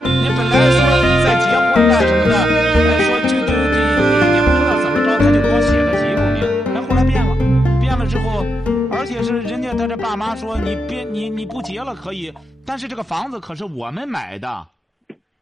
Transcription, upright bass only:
\new Staff \with { instrumentName = "Upright bass" } { \clef bass \time 7/8 \key d \phrygian \tempo 4 = 122 f,,4 c,4 f,,8 r4 | ees,4 bes,,4 ees,8 r4 | d,4 a,,4 d,8 r4 | g,,4 d,4 g,,8 r4 |
f,,4 c,4 f,,4. | ees,4 bes,,4 ees,4. | d,2.~ d,8~ | d,2.~ d,8 | }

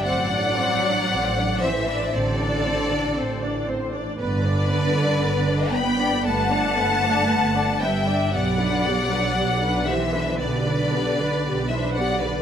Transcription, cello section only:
\new Staff \with { instrumentName = "Cello section" } { \clef bass \time 4/4 \key g \major \tempo 4 = 58 fis4. e8 d4. r8 | d4. b8 a4. g8 | fis4. e8 d4~ d16 e16 fis16 d16 | }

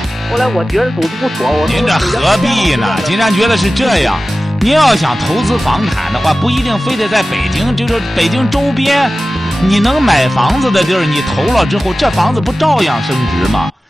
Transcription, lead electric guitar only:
\new Staff \with { instrumentName = "Lead electric guitar" } { \time 6/8 \key a \phrygian \tempo 4. = 61 r4. a'8 c''8 d''8 | c''2~ c''8 r8 | r4. aes'8 c''8 d''8 | des''2~ des''8 r8 |
r4. a'8 c''8 d''8 | c''2~ c''8 r8 | r4. aes'8 c''8 aes'8 | }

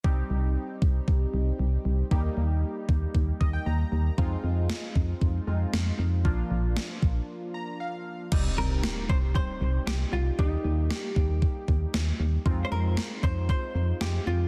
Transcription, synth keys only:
\new Staff \with { instrumentName = "Synth keys" } { \time 4/4 \key c \minor \tempo 4 = 116 << { r1 | r2 r8 ees''16 g''16 bes''4 | r1 | r2 r8 bes''8 f''4 |
r1 | r1 | r1 | } \\ { <g c' ees' g'>1 | <g bes ees' g'>1 | <aes c' ees' f'>2~ <aes c' ees' f'>8 <aes c' ees' f'>4. | <f bes d' f'>1 |
<g c' ees' g'>1 | <g bes ees' g'>1 | <aes c' ees' f'>2. <aes c' ees' f'>4 | } >> }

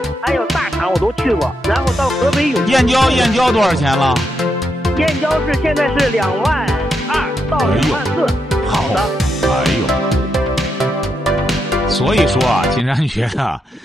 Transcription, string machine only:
\new Staff \with { instrumentName = "String machine" } { \time 4/4 \key f \lydian \tempo 4 = 131 << { r1 | <f a f'>1~ | <f a f'>2.~ <f a f'>8 <a b g'>8~ | <a b g'>1~ |
<a b g'>1 | <g c' e'>1 | <g b f'>1 | } \\ { r1 | c1~ | c2.~ c8 d8~ | d1~ |
d1 | d1~ | d1 | } >> }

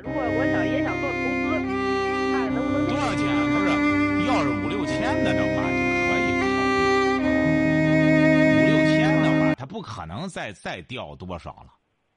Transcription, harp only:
<<
  \new Staff \with { instrumentName = "Harp" } { \time 3/4 \key c \minor \tempo 4 = 75 << { c'''2. | r2. | r2. | r2. | } \\ { <c'' g''>2.~ | <c'' g''>2. | r2. | r2. | } >> }
  \new Staff \with { instrumentName = "Harp" } { \time 3/4 \key c \minor <c, g c' ees'>16 g,16 g16 c'16 ees'16 c'16 g16 g,16 g16 c'16 ees'16 c'16 | c,16 g,16 g16 b16 f'16 b16 g16 g,16 g16 b16 f'16 b16 | c,16 g,16 g16 c'16 ees'16 c'16 g16 g,16 g16 c'16 ees'16 c'16 | <ees,, ees,>16 ees16 g16 c'16 ees'16 c'16 g16 ees16 g16 c'16 ees'16 c'16 | }
>>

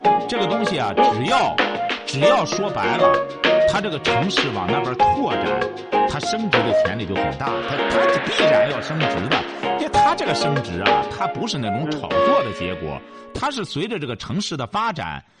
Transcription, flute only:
\new Staff \with { instrumentName = "Flute" } { \time 4/4 \key des \major \tempo 4 = 97 aes''16 r16 f''16 f''16 r8 aes''16 r16 f''16 r8 f''16 r8 d''16 r16 | r8. des''8 r16 ees''8 r8 f''16 r8. ges''16 r16 | aes''16 r16 f''16 ges''16 r8 aes''16 r16 f''16 r8 ees''16 r8 f''16 r16 | r8. des''8 r16 ees''8 r8 f''16 r8. ges''16 r16 |
aes''16 r16 f''16 f''16 r8 aes''16 r16 f''16 r8 f''16 r8 des''8 | r1 | }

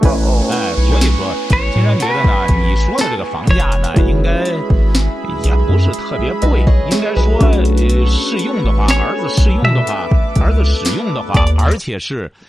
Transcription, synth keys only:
\new Staff \with { instrumentName = "Synth keys" } { \time 4/4 \key a \lydian \tempo 4 = 61 << { r1 | r2 r8 <b' dis''>16 cis''8 <gis' b'>8 r16 | r1 | } \\ { <a cis' e' b' gis''>1 | <gis cis' e' fis' b'>2.~ <gis cis' e' fis' b'>8 <a cis' d' fis' b'>8~ | <a cis' d' fis' b'>2.~ <a cis' d' fis' b'>8 r8 | } >> }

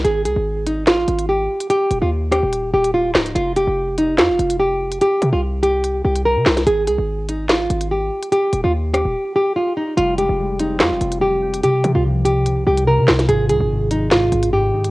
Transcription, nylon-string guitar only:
\new Staff \with { instrumentName = "Nylon-string guitar" } { \time 4/4 \key f \minor \tempo 4 = 145 aes'8 aes'4 ees'8 f'4 g'4 | g'8. f'16 r8 g'4 g'8 f'8 ees'8 | f'8 g'4 ees'8 f'4 g'4 | g'8. f'16 r8 g'4 g'8 bes'4 |
aes'8 aes'4 ees'8 f'4 g'4 | g'8. f'16 r8 g'4 g'8 f'8 ees'8 | f'8 g'4 ees'8 f'4 g'4 | g'8. f'16 r8 g'4 g'8 bes'4 |
aes'8 aes'4 ees'8 f'4 g'4 | }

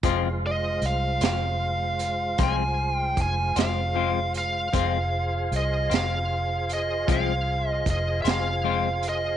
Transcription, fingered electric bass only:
\new Staff \with { instrumentName = "Fingered electric bass" } { \clef bass \time 12/8 \key f \minor \tempo 4. = 51 f,,4 c,8 f,,4. c,4 f,,8 f,,4. | f,,4 c,8 f,,4. c,4 f,,8 f,,4. | }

